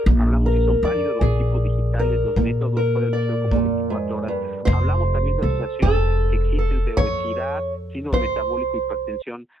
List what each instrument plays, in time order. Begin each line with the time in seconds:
0.06 upright bass A#1, steel-string acoustic guitar A#2, kick
0.46 steel-string acoustic guitar A#4
0.83 upright bass F2, steel-string acoustic guitar D5
1.21 upright bass A#1, steel-string acoustic guitar F3 G#4, kick
1.99 steel-string acoustic guitar A#4
2.36 upright bass A#2, steel-string acoustic guitar A#2, kick
2.77 steel-string acoustic guitar A#4
3.13 steel-string acoustic guitar D5
3.51 upright bass F2, steel-string acoustic guitar A#2, kick
3.90 steel-string acoustic guitar G#2
4.28 steel-string acoustic guitar G2
4.65 upright bass F1, steel-string acoustic guitar F2 C5, kick
5.42 upright bass C2, steel-string acoustic guitar A4
5.82 upright bass F1, steel-string acoustic guitar F3 A4, kick
6.59 steel-string acoustic guitar A4
6.97 steel-string acoustic guitar F2 C#5, upright bass F2, kick
8.12 upright bass C2, steel-string acoustic guitar F3 C5, kick